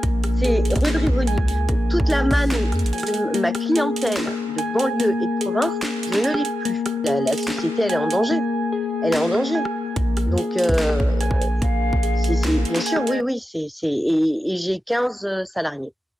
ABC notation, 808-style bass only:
X:1
M:4/4
L:1/16
Q:1/4=145
K:Abmix
V:1 name="808-style bass" clef=bass
B,,,6- B,,, B,,,3 B,,,3 D,,3 | B,,,3 B,,,3 B,,,4 F,, B,,, z4 | z16 | z16 |
z16 | z16 | B,,,3 F,, z3 B,,,3 B,,,3 B,,,3 | B,,,3 B,,,4- B,,, D,, B,,, z6 |]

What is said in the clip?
c'est rue de Rivoli. Toute la manne de ma clientèle de banlieue et de province, je ne l'ai plus. La, société, elle est en danger. Elle est en danger. Donc, euh, c'est bien sûr, oui, oui, c'est et, et j'ai 15 salariés.